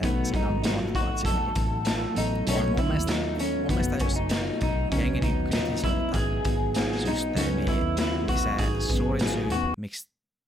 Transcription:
<<
  \new Staff \with { instrumentName = "Clean electric guitar" } { \time 4/4 \key b \mixolydian \tempo 4 = 98 b8 dis'8 dis'8 fis'8 a'4. dis'8 | cis'8 e'8 dis'8 cis'8 b8 cis'16 dis'8. dis'8 | cis'8 dis'8 dis'8 e'8 gis'4. dis'8 | cis'8 e'8 e'8 fis'8 gis'4. fis'8 | }
  \new Staff \with { instrumentName = "Tine electric piano" } { \time 4/4 \key b \mixolydian <fis b dis' a'>2.~ <fis b dis' a'>8 <fis b a' dis''>8~ | <fis b a' dis''>2.~ <fis b a' dis''>8 r8 | <fis cis' b' dis''>1 | <fis cis' a' b' dis''>2~ <fis cis' a' b' dis''>8 <fis cis' dis' b'>4. | }
  \new Staff \with { instrumentName = "Steel-string acoustic guitar" } { \time 4/4 \key b \mixolydian <b, fis a dis'>8 <fis a dis'>8 <b, fis a dis'>8 <fis a dis'>8 <b, fis a dis'>8 <fis a dis'>8 <b, fis a dis'>8 <fis a dis'>8 | <b, fis a dis'>8 <fis a>8 <b, fis a dis'>8 <fis a dis'>8 <b, fis a dis'>8 <fis a dis'>8 <b, fis a dis'>8 <fis a dis'>8 | <cis fis b dis'>8 <fis b dis'>8 <cis fis b dis'>8 <fis b>8 <cis fis b dis'>8 <fis b dis'>8 <cis fis b dis'>8 <fis b dis'>8 | <cis fis b dis'>8 <fis b>8 <cis fis b>8 <fis b dis'>8 <cis fis b dis'>8 <fis b dis'>8 <cis fis b dis'>8 <fis b dis'>8 | }
  \new Staff \with { instrumentName = "Fingered electric bass" } { \clef bass \time 4/4 \key b \mixolydian b,,8. gis,,4~ gis,,16 fis,,8 a,,4 a,,8 | b,,8. dis,4~ dis,16 fis,,8 fis,,4 b,,8 | cis,8. dis,4~ dis,16 gis,,8 gis,,4 b,,8 | cis,8. dis,4~ dis,16 gis,,8 gis,,4 dis,8 | }
  \new DrumStaff \with { instrumentName = "Drums" } \drummode { \time 4/4 <hh bd>8 <hh bd>8 <hh sn>8 <hh bd>8 <hh bd>8 <hh bd>8 <hh sn>8 hh8 | hh8 <hh bd>8 <hh sn>8 hh8 <hh bd>8 <hh bd>8 <hh sn>8 <hh bd>8 | <hh bd>8 <hh bd>8 <hh sn>8 <hh bd>8 <hh bd>8 <hh bd>8 <hh sn>16 sn16 hh8 | hh8 <hh bd>8 <hh sn>8 <hh bd>8 <hh bd>8 <hh bd>8 <hh sn>8 hh8 | }
>>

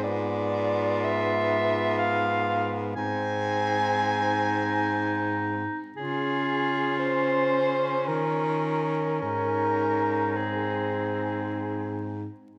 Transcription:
<<
  \new Staff \with { instrumentName = "Soprano saxophone" } { \time 3/4 \key aes \major \tempo 4 = 59 d''4 fes''4 f''8 r8 | aes''2~ aes''8 r8 | aes'4 c''4 bes'4 | bes'4 aes'4. r8 | }
  \new Staff \with { instrumentName = "Clarinet" } { \time 3/4 \key aes \major f'2. | ees'2. | f'2~ f'8 r8 | ees'2~ ees'8 r8 | }
  \new Staff \with { instrumentName = "Tenor saxophone" } { \time 3/4 \key aes \major ces'2. | c'2~ c'8 r8 | des'2.~ | des'4 c'4. r8 | }
  \new Staff \with { instrumentName = "Baritone saxophone" } { \clef bass \time 3/4 \key aes \major aes,2. | aes,2~ aes,8 r8 | des2 ees4 | aes,2~ aes,8 r8 | }
>>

